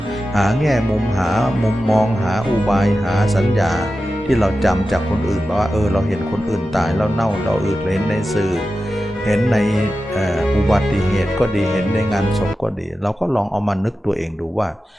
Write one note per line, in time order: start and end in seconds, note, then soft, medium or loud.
0.00 1.19 G#3 soft
0.00 1.20 D#4 soft
0.04 0.59 B1 soft
0.04 0.55 B2 soft
0.04 0.58 B2 soft
0.04 0.34 B3 medium
0.04 0.33 G#4 soft
0.04 0.34 G#4 soft
0.04 0.34 D#5 soft
0.35 0.67 D#4 medium
0.35 0.64 G#4 soft
0.35 0.65 D#5 soft
0.65 1.18 B1 medium
0.65 1.16 B2 soft
0.65 1.19 B2 medium
0.65 0.94 C#4 medium
0.65 0.95 G#4 soft
0.65 0.93 G#4 soft
0.65 0.94 D#5 soft
0.94 1.27 B3 medium
0.94 1.24 G#4 soft
0.94 1.25 G#4 soft
0.94 1.25 D#5 soft
1.23 1.78 A#1 medium
1.23 1.78 A#2 medium
1.23 1.75 A#2 soft
1.23 2.40 A#3 soft
1.23 2.41 C#4 soft
1.23 1.57 D#4 medium
1.23 1.55 G4 soft
1.23 1.54 A#4 soft
1.23 1.54 C#5 soft
1.55 1.84 C#4 medium
1.55 1.85 G4 soft
1.55 1.84 A#4 soft
1.55 1.83 C#5 soft
1.84 2.38 A#1 medium
1.84 2.38 A#2 medium
1.84 2.36 A#2 soft
1.84 1.93 C4 medium
1.84 2.15 G4 medium
1.84 2.13 A#4 soft
1.84 2.14 C#5 soft
2.15 2.23 A#3 medium
2.15 2.45 G4 soft
2.15 2.44 A#4 soft
2.15 2.44 C#5 soft
2.41 2.98 G#1 medium
2.41 3.60 G#3 soft
2.41 3.61 B3 soft
2.41 2.52 D#4 medium
2.41 3.62 G#4 soft
2.45 2.98 G#2 medium
2.45 2.95 G#2 soft
2.45 2.74 G#4 medium
2.45 2.73 B4 medium
2.45 2.75 B4 soft
2.75 2.83 C#4 medium
2.75 3.05 G#4 soft
2.75 3.04 B4 soft
2.75 3.05 B4 soft
3.05 3.58 G#1 medium
3.05 3.59 G#2 medium
3.05 3.56 G#2 soft
3.05 3.35 D#4 medium
3.05 3.35 G#4 soft
3.05 3.35 B4 soft
3.36 3.45 F#4 medium
3.36 3.65 G#4 soft
3.36 3.65 B4 soft
3.36 3.66 B4 soft
3.62 4.82 A#3 soft
3.62 4.83 E4 soft
3.66 4.20 C#2 medium
3.66 4.17 C#2 soft
3.66 3.99 E4 medium
3.66 3.95 A#4 soft
3.66 3.96 A#4 soft
3.66 3.96 E5 soft
3.97 4.27 D#4 medium
3.97 4.26 A#4 soft
3.97 4.26 E5 soft
4.27 4.81 C#2 soft
4.27 4.81 C#2 medium
4.27 4.78 C#2 soft
4.27 4.61 C#4 medium
4.27 4.56 A#4 soft
4.27 4.56 E5 soft
4.57 4.87 B3 medium
4.57 4.87 A#4 soft
4.57 4.87 E5 soft
4.86 5.42 D#2 medium
4.86 5.40 D#2 soft
4.86 5.43 D#2 soft
4.86 7.28 A#3 soft
4.86 5.51 B3 medium
4.86 7.29 D#4 soft
4.86 5.17 G4 soft
4.86 5.18 A#4 soft
4.86 5.18 D#5 soft
5.18 5.48 G4 soft
5.18 5.49 A#4 soft
5.18 5.48 D#5 soft
5.49 6.04 D#2 medium
5.49 6.01 D#2 soft
5.49 6.04 D#2 soft
5.49 7.03 A#3 medium
5.49 5.78 G4 soft
5.49 5.79 A#4 soft
5.49 5.80 D#5 soft
5.79 6.09 G4 soft
5.79 6.10 A#4 soft
5.79 6.10 D#5 soft
6.10 6.62 D#2 soft
6.10 6.65 D#2 medium
6.10 6.40 G4 soft
6.10 6.40 A#4 soft
6.10 6.41 D#5 soft
6.41 6.70 G4 soft
6.41 6.72 A#4 soft
6.41 6.72 D#5 soft
6.72 7.27 D#2 soft
6.72 7.24 D#2 soft
6.72 7.02 G4 soft
6.72 7.03 A#4 soft
6.72 7.03 D#5 soft
7.03 7.33 G4 soft
7.03 7.31 A#4 soft
7.03 7.34 D#5 soft
7.29 7.85 D#2 soft
7.29 8.50 A#3 soft
7.29 8.50 D#4 soft
7.29 7.62 A#4 soft
7.34 7.88 D#2 medium
7.34 7.42 F#4 medium
7.34 7.64 D#5 soft
7.63 7.72 D#4 medium
7.63 7.93 A#4 soft
7.63 7.94 D#5 soft
7.94 8.46 D#2 soft
7.94 8.48 D#2 soft
7.94 8.49 D#2 soft
7.94 8.03 E4 medium
7.94 8.24 A#4 soft
7.94 8.25 D#5 soft
8.24 8.55 F#4 medium
8.24 8.55 A#4 soft
8.24 8.56 D#5 soft
8.52 9.09 G#1 medium
8.52 9.06 G#2 soft
8.52 9.09 G#2 soft
8.52 9.69 G#3 soft
8.52 9.71 B3 soft
8.52 9.72 D#4 soft
8.52 8.85 G#4 soft
8.52 8.83 B4 soft
8.56 8.64 G#4 medium
8.56 8.87 D#5 soft
8.84 9.15 G#4 soft
8.84 9.16 A#4 medium
8.84 9.13 B4 soft
8.89 9.16 D#5 soft
9.14 9.69 G#1 soft
9.14 9.66 G#2 soft
9.14 9.69 G#2 medium
9.14 9.45 G#4 soft
9.14 9.45 B4 soft
9.14 9.48 B4 medium
9.14 9.45 D#5 soft
9.46 9.75 G#4 soft
9.46 9.77 G#4 medium
9.46 9.75 B4 soft
9.46 9.76 D#5 soft
9.71 10.90 G#3 soft
9.71 10.91 C#4 soft
9.71 10.92 E4 soft
9.75 10.30 C#2 medium
9.75 10.26 C#3 soft
9.75 10.29 C#3 medium
9.75 9.86 E4 medium
9.75 10.05 G#4 medium
9.75 10.05 C#5 medium
9.75 10.04 C#5 soft
10.05 10.39 F#4 medium
10.05 10.34 G#4 soft
10.05 10.34 C#5 soft
10.35 10.89 C#2 medium
10.35 10.86 C#3 soft
10.35 10.89 C#3 medium
10.35 10.65 G#4 soft
10.35 10.66 G#4 medium
10.35 10.64 C#5 soft
10.35 10.65 C#5 soft
10.65 10.96 G#4 soft
10.65 10.81 A#4 medium
10.65 10.95 C#5 soft
10.65 10.96 C#5 soft
10.81 10.95 G#4 medium
10.91 12.10 A#3 soft
10.91 12.11 C#4 soft
10.95 11.49 F#1 medium
10.95 11.46 F#2 soft
10.95 11.49 F#2 medium
10.95 11.25 F#4 medium
10.95 11.26 A#4 soft
10.95 11.26 C#5 medium
10.95 11.26 C#5 soft
11.26 11.34 E4 medium
11.26 11.56 A#4 medium
11.26 11.55 C#5 soft
11.26 11.56 C#5 soft
11.55 12.09 F#1 medium
11.55 12.06 F#2 soft
11.55 12.09 F#2 medium
11.55 11.87 D#4 medium
11.55 11.86 A#4 medium
11.55 11.84 C#5 medium
11.55 11.85 C#5 soft
11.85 12.16 C#4 medium
11.85 12.16 A#4 medium
11.85 12.15 C#5 soft
11.85 12.16 C#5 soft
12.09 12.53 G#3 medium
12.09 12.53 B3 soft
12.09 12.53 D#4 soft
12.14 12.53 G#1 medium
12.14 12.53 G#2 soft
12.14 12.53 G#2 medium
12.14 12.44 D#4 medium
12.14 12.45 G#4 medium
12.14 12.44 B4 medium
12.14 12.45 G#5 medium
12.45 12.53 E4 medium
12.45 12.53 G#4 soft
12.45 12.53 B4 medium
12.45 12.53 G#5 soft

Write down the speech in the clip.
หาแง่มุมหามุมมองหาอุบายหาสัญญาที่เราจำจากคนอื่นมาว่าเออเราเห็นคนอื่นตายแล้วเน่าเราอืดเห็นในสื่อเห็นในอุบัติเหตุก็ดีเห็นในงานศพก็ดี เราก็ลองเอามานึกตัวเองดูว่า